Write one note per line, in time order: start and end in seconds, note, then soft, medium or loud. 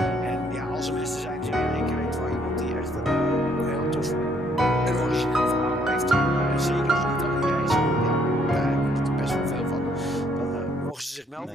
0.00 1.51 A#1 medium
0.00 0.37 F#4 medium
0.00 1.25 C#5 medium
0.00 1.28 F#5 loud
0.12 0.33 F#3 medium
0.25 0.46 C#4 medium
0.39 0.59 F#4 medium
0.52 0.73 C#4 medium
0.64 0.85 F#4 medium
0.78 0.98 C#4 medium
0.91 1.11 F#4 medium
1.04 1.24 C#4 medium
1.17 1.37 F#4 medium
1.30 1.50 F#3 medium
1.43 1.55 A#2 medium
1.53 3.03 D#1 medium
1.53 3.03 D#2 medium
1.53 3.03 F#4 loud
1.53 3.03 D#5 medium
1.53 3.06 F#5 loud
1.68 1.88 F#3 medium
1.80 2.01 A#3 medium
1.92 2.13 D#4 medium
2.06 2.26 A#3 medium
2.19 2.39 F#3 medium
2.32 2.52 A#2 medium
2.43 2.64 F#3 medium
2.57 2.77 A#3 medium
2.69 2.89 D#4 medium
2.82 3.02 F#3 medium
2.95 3.07 A#2 medium
3.06 4.56 F#1 loud
3.06 4.56 F#2 loud
3.06 3.44 D#4 loud
3.06 4.31 A#4 loud
3.06 4.34 D#5 loud
3.20 3.41 F#3 medium
3.33 3.53 A#3 medium
3.46 3.66 D#4 medium
3.58 3.79 A#3 medium
3.71 3.92 F#3 medium
3.83 4.04 D#3 medium
3.96 4.17 F#3 medium
4.09 4.29 A#3 medium
4.22 4.43 D#4 medium
4.34 4.55 F#3 medium
4.47 4.60 D#3 medium
4.58 6.10 B1 loud
4.58 5.32 B4 loud
4.58 5.32 F#5 loud
4.58 5.35 B5 loud
4.72 4.93 F#3 medium
4.85 5.05 B3 medium
4.97 5.18 D#4 medium
5.11 5.32 F#4 medium
5.23 5.44 D#4 medium
5.35 5.57 B3 medium
5.35 5.84 D#5 loud
5.35 5.84 B5 loud
5.35 5.88 D#6 loud
5.49 5.70 D#4 medium
5.63 5.83 F#4 medium
5.76 5.96 D#4 medium
5.87 6.09 F#3 medium
5.87 6.12 F#5 medium
5.87 6.13 F#6 loud
6.00 6.14 F#2 medium
6.11 7.66 C#2 loud
6.11 6.87 F5 loud
6.11 6.87 C#6 loud
6.11 6.88 F6 loud
6.26 6.48 F3 medium
6.40 6.61 G#3 medium
6.52 6.73 C#4 medium
6.66 6.87 F4 medium
6.79 7.00 G#4 medium
6.89 7.12 F4 medium
6.89 7.40 F5 loud
6.89 7.40 C#6 loud
6.89 7.43 F6 loud
7.04 7.26 G#4 medium
7.18 7.39 F4 medium
7.31 7.52 C#4 medium
7.42 7.65 F3 medium
7.42 7.68 C#5 medium
7.42 7.70 C#6 loud
7.58 7.71 G#2 medium
7.70 8.48 D#1 loud
7.70 8.48 D#2 loud
7.70 8.46 A#4 loud
7.70 8.47 F#5 loud
7.70 8.50 A#5 loud
7.84 8.05 F#3 medium
7.98 8.18 A#2 medium
8.10 8.31 C#4 medium
8.25 8.45 F#4 medium
8.38 8.51 C#4 medium
8.49 9.30 C#2 medium
8.49 9.28 F4 medium
8.49 9.28 C#5 medium
8.49 9.31 F5 loud
8.64 8.86 C#3 medium
8.78 8.99 G#3 medium
8.91 9.13 C#4 medium
9.04 9.26 G#3 medium
9.18 9.32 C#4 medium
9.29 10.91 F#1 medium
9.29 10.91 F#2 medium
9.29 10.65 F#4 medium
9.29 10.65 C#5 medium
9.29 10.68 F#5 loud
9.45 9.67 C#3 medium
9.58 9.81 A#3 medium
9.73 9.95 C#4 medium
9.87 10.09 A#3 medium
10.01 10.23 C#4 medium
10.15 10.36 A#3 medium
10.28 10.50 C#4 medium
10.42 10.64 A#3 medium
10.54 10.77 C#4 medium
10.68 10.90 C#3 medium
10.82 10.91 F#3 medium